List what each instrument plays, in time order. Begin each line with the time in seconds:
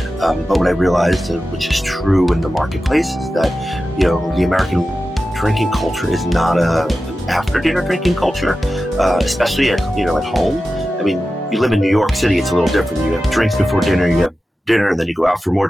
Already playing: analog synth bass B1, analog synth pad D3 G3 B3 G4, soft synth lead D5
0.26 analog synth bass F#1
0.55 analog synth bass G1, analog synth pad E3 F#4, soft synth lead E5, kick
0.84 soft synth lead E5
1.13 analog synth bass G1, kick, snare
1.42 analog synth bass F#1
1.70 analog synth bass G1, kick
1.99 analog synth bass G1
2.28 analog synth bass B1, kick, high tom
2.43 mid tom
2.57 analog synth bass B1, mid tom
2.72 floor tom
2.86 analog synth bass C2, analog synth pad D#3 C4 G4, soft synth lead G5, kick
3.44 analog synth bass C2, soft synth lead G5, kick, snare
3.73 analog synth bass B1
4.01 analog synth bass C2, soft synth lead D#5, kick
4.30 analog synth bass C2
4.59 analog synth bass D#2, soft synth lead G5, kick, snare
4.88 analog synth bass G1
5.17 analog synth bass A1, analog synth pad C3 A3 B3 E4, soft synth lead A5, kick, closed hi-hat
5.31 closed hi-hat
5.45 soft synth lead A5, closed hi-hat
5.60 closed hi-hat
5.74 analog synth bass A1, kick, snare, closed hi-hat
5.89 closed hi-hat
6.03 analog synth bass G1, closed hi-hat
6.17 closed hi-hat
6.32 analog synth bass A1, kick, closed hi-hat
6.46 closed hi-hat
6.61 analog synth bass A1, closed hi-hat
6.76 closed hi-hat
6.90 analog synth bass C2, kick, snare, closed hi-hat
7.04 closed hi-hat
7.18 analog synth bass F#1, closed hi-hat
7.33 closed hi-hat
7.47 analog synth bass G1, analog synth pad D3 G3 G4, soft synth lead D5, kick, closed hi-hat
7.62 closed hi-hat
7.76 closed hi-hat
7.91 closed hi-hat
8.05 analog synth bass G1, soft synth lead D5, kick, snare, closed hi-hat
8.20 closed hi-hat
8.34 analog synth bass F#1, closed hi-hat
8.48 closed hi-hat
8.63 analog synth bass G1, soft synth lead B4, kick, closed hi-hat
8.77 closed hi-hat
8.92 analog synth bass G1, closed hi-hat
9.06 closed hi-hat
9.21 analog synth bass B1, kick, snare, closed hi-hat
9.35 closed hi-hat
9.49 analog synth bass F#1, soft synth lead D5, closed hi-hat
9.64 closed hi-hat
9.78 analog synth bass G1, analog synth pad E3 F#4, soft synth lead F#5, kick, closed hi-hat
9.93 closed hi-hat
10.07 closed hi-hat
10.21 closed hi-hat
10.36 analog synth bass G1, soft synth lead E5, kick, snare, closed hi-hat
10.50 closed hi-hat
10.65 analog synth bass F#1, closed hi-hat
10.79 closed hi-hat
10.94 analog synth pad D3 F#3 A3, soft synth lead D5
11.80 soft synth lead B4
12.09 analog synth bass C2, soft synth lead D#5, kick, crash
12.38 analog polysynth C4 D#4 G4 C5, closed hi-hat
12.52 analog polysynth C4 D#4 G4 C5
12.67 analog synth bass C2, soft synth lead D5, snare, closed hi-hat
12.96 analog synth bass B1, analog polysynth C4 D#4 G4 C5, closed hi-hat
13.10 analog polysynth C4 D#4 G4 C5
13.24 analog synth bass C2, soft synth lead D#5, kick, closed hi-hat
13.53 analog synth bass C2, analog polysynth C4 D#4 G4 C5, closed hi-hat
13.68 analog polysynth C4 D#4 G4 C5
13.82 analog synth bass D#2, soft synth lead D#5, snare, closed hi-hat
14.11 analog synth bass G1, analog polysynth C4 D#4 G4 C5, soft synth lead D#5, open hi-hat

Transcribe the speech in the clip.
Um, but what I realized, which is true in the marketplace, is that, you know, the American drinking culture is not a an after dinner drinking culture, uh, especially at you know at home. I mean, you live in New York City; it's a little different. You have drinks before dinner, you have dinner, and then you go out for more